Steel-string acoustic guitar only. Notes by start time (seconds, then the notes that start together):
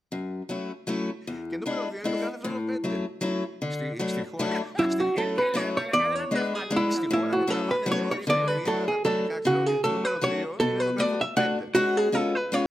0.12 F#2
0.49 F#3 A3 C#4 E4
0.87 F#3 A3 C#4 E4
1.27 E2
1.66 G#3 B3 D4 E4
2.04 G#3 B3 D4 E4
2.44 A2
2.84 F#3 A3 C#4 E4
3.21 F#3 A3 C#4 E4
3.62 D3
3.99 F#3 A3 D4 E4
4.39 F#3 A3 D4 E4
4.79 F#2
5.17 F#3 A3 C#4 E4
5.54 F#3 A3 C#4 E4
5.94 E2
6.31 G#3 B3 D4 E4
6.71 G#3 B3 D4 E4
7.11 A2
7.47 F#3 A3 C#4 E4
7.86 F#3 A3 C#4 E4
8.27 D3
8.65 F#3 A3 D4 E4
9.05 F#3 A3 D4 E4
9.45 C#3
9.84 F#3 A3 C#4 F#4
10.21 F#3 A3 C#4 F#4
10.61 B2
10.98 A3 B3 D4 F#4
11.37 A3 B3 D4 F#4
11.75 G#3 B3 C#4 F#4
12.12 G#3 B3 C#4 F4
12.52 G#3 B3 C#4 F4